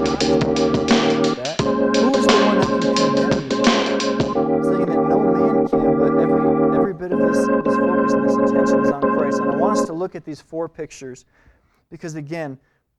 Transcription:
Already playing: C#2 D#3 A#3 C#4 G4
0.06 closed hi-hat
0.20 D#3 A#3 C#4 G4, closed hi-hat
0.41 kick, closed hi-hat
0.56 closed hi-hat
0.74 D#2, kick, closed hi-hat
0.88 snare, closed hi-hat
1.10 closed hi-hat
1.24 closed hi-hat
1.45 closed hi-hat
1.59 A#2 G#3 C#4 C5, kick, closed hi-hat
1.94 closed hi-hat
2.13 A#2 G#3 C#4 C5, closed hi-hat
2.29 snare, closed hi-hat
2.62 kick, closed hi-hat
2.82 closed hi-hat
2.96 closed hi-hat
3.17 closed hi-hat
3.31 kick, closed hi-hat
3.50 A#2 G#3 C#4 C5, closed hi-hat
3.64 A#2 G#3 C#4 C5, snare, closed hi-hat
3.86 closed hi-hat
4.00 A#2 G#3 C#4 C5, closed hi-hat
4.20 kick, closed hi-hat
4.35 D#3 A#3 C#4 G4
4.87 D#3 A#3 C#4 G4
5.72 D#3 A#3 C#4 G4
7.11 A#2 G#3 C#4 C5
7.65 A#2 G#3 C#4 C5
9.02 A#2 G#3 C#4 C5
9.19 A#2 G#3 C#4 C5
9.52 A#2 G#3 C#4 C5

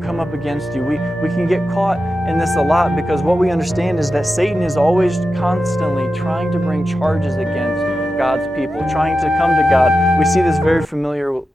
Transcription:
Already playing: F3 F4
0.01 A#1 D5
0.49 F4 A#4
0.96 F3 F4 A#4
1.45 F4 A#4
1.95 F2 G5
2.42 F4 A#4
2.85 F3 F4 A#4
3.27 F4 A#4 F5
3.68 A1 D#5
4.11 F4 C5
4.54 F3 F4 C5
4.93 F4 D5
4.97 C5
5.36 A1 C5
5.79 F4 C5
6.19 F3 F4 C5
6.62 F4 C5
7.02 G1 D5
7.46 D4 A#4
7.87 G3 D4 A#4
8.31 D4 A#4
8.77 D#2 G5
9.25 D#4 A#4
9.68 F2
10.15 D#4 A4
10.62 A#1 A#4

